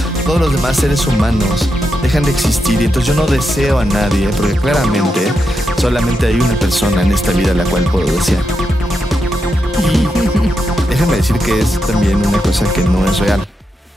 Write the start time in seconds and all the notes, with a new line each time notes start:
Already playing: F3 F4 C5 D#6
0.05 A#1 F3, closed hi-hat, high woodblock
0.15 A#1 F3 A#3, open hi-hat, ride
0.26 A#1 F3, closed hi-hat, high woodblock
0.36 F3 F4, kick, closed hi-hat
0.47 F1 F3, closed hi-hat, high woodblock
0.57 F1 F3, open hi-hat, ride
0.67 F1 F3, closed hi-hat
0.78 F3 D#4, kick, snare, closed hi-hat, high woodblock
0.88 F1 F3, closed hi-hat
0.99 F1 F3, open hi-hat, ride, high woodblock
1.09 F1 F3 C4, closed hi-hat
1.19 F3, kick, closed hi-hat, high woodblock
1.30 F2 F3, closed hi-hat
1.40 F1 F3 C4, open hi-hat, ride
1.51 F1 F3, closed hi-hat, high woodblock
1.61 F3, kick, snare, closed hi-hat
1.71 F1 F3, closed hi-hat, high woodblock
1.82 F1 F3 D#4, open hi-hat, ride
1.92 F1 F3, closed hi-hat, high woodblock
2.03 F3 F4 A#4, kick, closed hi-hat
2.13 F1 F3, closed hi-hat
2.24 F1 F3, open hi-hat, ride, high woodblock
2.34 F1 F3, closed hi-hat
2.44 F3 D#4, kick, snare, closed hi-hat, high woodblock
2.55 F1 F3, closed hi-hat
2.65 F1 F3, open hi-hat, ride, high woodblock
2.76 F1 F3 C4, closed hi-hat
2.86 F3, kick, closed hi-hat
2.97 F1 F3, closed hi-hat, high woodblock
3.07 F1 F3 C4, open hi-hat, ride
3.17 F1 F3, closed hi-hat, high woodblock
3.28 F3, kick, snare, closed hi-hat
3.38 A#1 F3, closed hi-hat, high woodblock
3.49 A#1 F3 D#4, open hi-hat, ride
3.59 A#1 F3, closed hi-hat
3.69 F3 D#4, kick, closed hi-hat, high woodblock
3.80 F1 F3, closed hi-hat
3.90 F1 F3, open hi-hat, ride, high woodblock
4.01 F1 F3, closed hi-hat
4.11 F3 C4, kick, snare, closed hi-hat, high woodblock
4.22 F1 F3, closed hi-hat
4.32 F1 F3, open hi-hat, ride
4.42 F1 F3 C4, closed hi-hat, high woodblock
4.53 F3, kick, closed hi-hat, swell
4.63 A1 F3, closed hi-hat, high woodblock
4.74 F1 A3, snare, open hi-hat, ride
4.84 F1 F3, snare, closed hi-hat, high woodblock
4.94 F3, snare, closed hi-hat
5.05 D#3 F3, snare, closed hi-hat
5.15 A3 F4, open hi-hat, ride, high woodblock
5.26 F3 F#4, snare, closed hi-hat
5.36 F3 C4 F4, kick, closed hi-hat
5.47 F1 F3, closed hi-hat, high woodblock
5.57 F1 F3, open hi-hat, ride
5.67 F1 F3, closed hi-hat, high woodblock
5.78 F3 A#3, kick, snare, closed hi-hat
5.88 F1 F3, closed hi-hat
5.99 F1 F3, open hi-hat, ride, high woodblock
6.09 F1 F3 A3, closed hi-hat
6.19 F3, kick, closed hi-hat, high woodblock
6.30 F1 F3, closed hi-hat
6.34 A#5
6.40 F1 F3 A3, open hi-hat, ride, high woodblock
6.51 F1 F3, closed hi-hat
6.61 F3, kick, snare, closed hi-hat
6.72 A#1 F3, closed hi-hat, high woodblock
6.82 A#1 F3 A#3, open hi-hat, ride
6.92 A#1 F3, closed hi-hat, high woodblock
7.03 F3 F4, kick, closed hi-hat
7.13 F1 F3, closed hi-hat, high woodblock
7.24 F1 F3, open hi-hat, ride
7.34 F1 F3, closed hi-hat
7.44 F3 D#4, kick, snare, closed hi-hat, high woodblock
7.55 F1 F3, closed hi-hat
7.65 F1 F3, open hi-hat, ride, high woodblock
7.76 F1 F3 C4, closed hi-hat
7.86 F3, kick, closed hi-hat, high woodblock
7.97 F2 F3, closed hi-hat
8.07 F1 F3 C4, open hi-hat, ride
8.17 F1 F3, closed hi-hat, high woodblock
8.28 F3, kick, snare, closed hi-hat
8.38 F1 F3, closed hi-hat, high woodblock
8.49 F1 F3 D#4, open hi-hat, ride
8.59 F1 F3, closed hi-hat, high woodblock
8.69 F3 D#4, kick, closed hi-hat
8.80 F1 F3, closed hi-hat
8.90 F1 F3, open hi-hat, ride, high woodblock
9.01 F1 F3, closed hi-hat
9.11 F3 C4, kick, snare, closed hi-hat, high woodblock
9.22 F1 F3, closed hi-hat
9.32 F1 F3, open hi-hat, ride, high woodblock
9.42 F1 F3 C4, closed hi-hat
9.53 F3, kick, closed hi-hat
9.63 F1 F3, closed hi-hat, high woodblock
9.74 F1 F3 C4, open hi-hat, ride
9.84 F1 F3, closed hi-hat, high woodblock
9.94 F3, kick, snare, closed hi-hat
10.05 A#1 F3, closed hi-hat, high woodblock
10.15 A#1 F3 C#4, open hi-hat, ride
10.26 A#1 F3, closed hi-hat
10.36 F3 F4, kick, closed hi-hat, high woodblock
10.47 F1 F3, closed hi-hat
10.57 F1 F3, open hi-hat, ride, high woodblock
10.67 F1 F3, closed hi-hat
10.78 F3 D#4, kick, snare, closed hi-hat, high woodblock
10.88 F1 F3, closed hi-hat
10.99 F1 F3, open hi-hat, ride
11.09 F1 F3 C4, closed hi-hat, high woodblock
11.19 F3, kick, closed hi-hat
11.30 F2 F3, closed hi-hat, high woodblock
11.40 F1 F3 A#3, open hi-hat, ride
11.51 F#1 F3, closed hi-hat, high woodblock
11.61 F3, kick, snare, closed hi-hat
11.72 F1 F3, closed hi-hat
11.82 D#1 F3 A#3, open hi-hat, ride, high woodblock
11.92 F1 F3, closed hi-hat
12.03 F3 C4 A#4, kick, closed hi-hat
12.13 F1 F3, closed hi-hat, high woodblock
12.24 F1 F3, open hi-hat, ride
12.34 F1 F3, closed hi-hat, high woodblock
12.44 F3 A#3, kick, snare, closed hi-hat
12.55 F1 F3, closed hi-hat
12.65 F1 F3, open hi-hat, ride, high woodblock
12.76 F1 F3 A3, closed hi-hat
12.86 F3, kick, closed hi-hat, high woodblock
12.96 F1 F3, closed hi-hat
13.07 F1 F3 A3, open hi-hat, ride, high woodblock
13.17 F1 F3, closed hi-hat
13.28 F3, kick, snare, closed hi-hat
13.38 A#1 F3, closed hi-hat, high woodblock